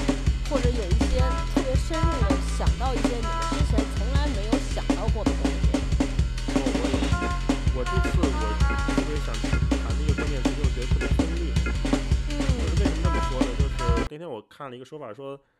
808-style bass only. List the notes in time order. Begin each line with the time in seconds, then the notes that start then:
Already playing: F1
0.27 F1
0.73 A#1
1.01 A#1
1.19 A1
1.38 E1
1.74 E1
2.30 A1
2.86 E1
3.23 E1
3.70 A1
3.97 A1
4.15 A1
4.34 E1
4.71 E1
5.27 A1
5.82 E1
6.19 E1
6.66 A1
6.93 A1
7.12 A#1
7.30 F1
7.67 F1
8.23 A#1
8.78 F1
9.15 F1
9.62 A#1
9.89 A#1
10.09 A#1
10.27 F1
10.64 F1
11.19 A#1
11.75 F1
12.11 F1
12.49 C#2
12.67 A#1
12.86 G#1
13.05 A1
13.23 E1
13.60 E1